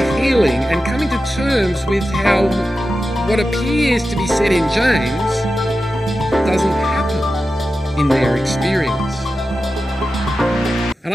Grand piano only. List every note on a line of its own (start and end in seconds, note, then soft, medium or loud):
0.00 2.22 C4 medium
0.00 2.23 D4 medium
0.00 2.23 E4 medium
0.00 2.23 G4 medium
2.25 4.26 A#3 medium
2.25 4.26 D4 medium
2.25 4.26 F4 medium
2.25 4.27 C5 medium
4.29 6.30 C4 medium
4.29 6.30 E4 medium
4.29 6.30 G4 medium
4.29 6.30 A4 medium
6.32 8.07 C4 medium
6.32 8.08 D4 medium
6.32 8.08 E4 medium
6.32 8.08 G4 medium
6.32 8.08 A4 medium
8.10 10.36 C4 medium
8.10 10.36 D4 medium
8.10 10.37 E4 medium
8.10 10.37 G4 medium
10.39 10.93 A#3 medium
10.39 10.93 D4 medium
10.39 10.93 F4 medium
10.39 10.93 C5 medium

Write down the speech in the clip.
healing, and coming to terms with how what appears to be said in James doesn't happen in their experience. And